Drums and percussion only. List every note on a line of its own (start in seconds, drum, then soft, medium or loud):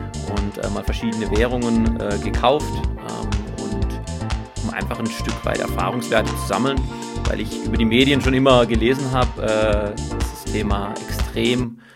0.14 open hi-hat loud
0.27 closed hi-hat soft
0.38 kick loud
0.38 clap loud
0.38 closed hi-hat medium
0.52 closed hi-hat soft
0.63 open hi-hat loud
0.76 closed hi-hat soft
0.88 kick loud
0.88 closed hi-hat medium
1.12 cross-stick medium
1.12 open hi-hat loud
1.26 closed hi-hat medium
1.36 kick loud
1.36 clap loud
1.36 closed hi-hat medium
1.51 closed hi-hat soft
1.62 open hi-hat loud
1.75 closed hi-hat medium
1.86 kick loud
1.86 closed hi-hat medium
2.00 cross-stick medium
2.00 closed hi-hat soft
2.11 open hi-hat loud
2.24 closed hi-hat medium
2.35 kick loud
2.35 clap loud
2.35 closed hi-hat medium
2.49 closed hi-hat soft
2.60 open hi-hat loud
2.73 closed hi-hat medium
2.84 kick loud
2.84 closed hi-hat medium
3.09 cross-stick medium
3.09 open hi-hat loud
3.22 closed hi-hat medium
3.33 kick loud
3.33 clap loud
3.33 closed hi-hat medium
3.47 closed hi-hat soft
3.58 open hi-hat loud
3.72 closed hi-hat medium
3.82 kick loud
3.82 closed hi-hat medium
4.07 open hi-hat medium
4.21 closed hi-hat soft
4.31 kick loud
4.31 clap loud
4.31 closed hi-hat medium
4.45 closed hi-hat soft
4.56 open hi-hat loud
4.70 closed hi-hat medium
4.81 closed hi-hat medium
4.95 closed hi-hat soft
5.06 cross-stick medium
5.06 open hi-hat medium
5.19 closed hi-hat medium
5.30 clap loud
5.30 closed hi-hat medium
5.44 closed hi-hat soft
5.55 open hi-hat loud
5.68 closed hi-hat medium
5.79 closed hi-hat medium
5.93 cross-stick medium
6.04 open hi-hat medium
6.17 closed hi-hat medium
6.28 clap loud
6.28 closed hi-hat medium
6.42 closed hi-hat soft
6.53 open hi-hat loud
6.67 closed hi-hat medium
6.77 kick loud
6.77 closed hi-hat medium
6.77 crash medium
7.02 cross-stick medium
7.02 open hi-hat loud
7.16 closed hi-hat medium
7.26 kick loud
7.26 clap loud
7.26 closed hi-hat medium
7.40 closed hi-hat soft
7.51 open hi-hat loud
7.65 closed hi-hat medium
7.76 kick loud
7.76 closed hi-hat medium
8.00 open hi-hat loud
8.14 closed hi-hat medium
8.25 kick loud
8.25 clap loud
8.25 closed hi-hat medium
8.39 closed hi-hat soft
8.50 open hi-hat loud
8.63 closed hi-hat medium
8.74 kick loud
8.74 closed hi-hat medium
8.99 cross-stick medium
8.99 open hi-hat loud
9.12 closed hi-hat medium
9.23 kick loud
9.23 clap loud
9.23 closed hi-hat medium
9.37 closed hi-hat soft
9.48 open hi-hat loud
9.62 closed hi-hat medium
9.73 kick loud
9.73 closed hi-hat medium
9.86 cross-stick medium
9.86 closed hi-hat soft
9.97 open hi-hat loud
10.11 closed hi-hat medium
10.21 kick loud
10.21 clap loud
10.21 closed hi-hat medium
10.36 closed hi-hat soft
10.47 open hi-hat loud
10.60 closed hi-hat medium
10.70 kick loud
10.70 closed hi-hat medium
10.96 cross-stick medium
10.96 open hi-hat loud
11.09 closed hi-hat medium
11.20 kick loud
11.20 clap loud
11.20 closed hi-hat medium
11.34 closed hi-hat soft
11.45 open hi-hat loud
11.59 closed hi-hat medium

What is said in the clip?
und äh, mal verschiedene Währungen gekauft ähm, und um einfach ein Stück weit Erfahrungswerte zu sammeln weil ich über die Medien schon immer gelesen habe, äh, dass das Thema extrem